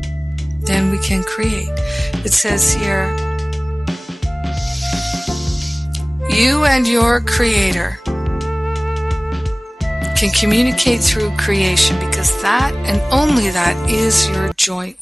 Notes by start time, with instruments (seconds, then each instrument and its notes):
Already playing: fingered electric bass D2
0.03 closed hi-hat
0.38 closed hi-hat
0.62 flute A4
0.73 snare, closed hi-hat
1.08 flute A4, kick, closed hi-hat
1.29 closed hi-hat
1.43 fingered electric bass D2, kick, closed hi-hat
1.67 flute D5
1.78 fingered electric bass C2, kick, closed hi-hat
1.99 kick
2.13 fingered electric bass A1, snare, closed hi-hat
2.48 fingered electric bass D2, felt piano F3 C4 D4 F4, flute A4, closed hi-hat
2.68 kick
2.83 closed hi-hat
3.18 closed hi-hat
3.39 closed hi-hat
3.53 closed hi-hat
3.87 snare, open hi-hat
4.09 snare
4.22 fingered electric bass D2, flute F5, kick, closed hi-hat
4.44 snare
4.57 fingered electric bass C2, kick, closed hi-hat
4.81 flute F5
4.92 fingered electric bass A1, snare, closed hi-hat
5.13 snare
5.27 fingered electric bass D2, felt piano F3 A3 C4 F4, closed hi-hat
5.47 kick
5.62 closed hi-hat
5.96 closed hi-hat
6.20 flute C5
6.31 snare, closed hi-hat
6.66 flute C5, kick, closed hi-hat
6.87 closed hi-hat
7.01 fingered electric bass D2, kick, closed hi-hat
7.24 flute A4
7.36 fingered electric bass C2, kick, closed hi-hat
7.56 kick
7.70 fingered electric bass A1, snare, closed hi-hat
8.06 fingered electric bass D2, felt piano F3 A3 C4 G4, flute A4, closed hi-hat
8.26 kick
8.41 closed hi-hat
8.76 closed hi-hat
8.96 closed hi-hat
9.11 kick, closed hi-hat
9.32 snare
9.45 kick, closed hi-hat
9.80 fingered electric bass D2, violin section D4 F4 C5 E5, synth texture F4, flute E5, kick, closed hi-hat
10.01 snare
10.15 fingered electric bass C2, kick, closed hi-hat
10.37 flute E5
10.51 fingered electric bass A1, snare, closed hi-hat
10.71 snare
10.85 fingered electric bass D2, felt piano F3 C4 D4 E4, closed hi-hat
11.06 kick
11.20 closed hi-hat
11.55 closed hi-hat
11.77 flute A4
11.90 snare, closed hi-hat
12.25 flute A4, kick, closed hi-hat
12.45 closed hi-hat
12.59 fingered electric bass D2, violin section D5, kick, closed hi-hat
12.82 flute D5
12.94 fingered electric bass C2, kick, closed hi-hat
13.15 kick
13.29 fingered electric bass A1, snare, closed hi-hat
13.64 fingered electric bass D2, felt piano F3 C4 D4 F4, flute A4, closed hi-hat
13.85 kick
13.99 closed hi-hat
14.34 closed hi-hat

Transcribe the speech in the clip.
Then we can create. It says here, you and your Creator can communicate through creation because that and only that is your joint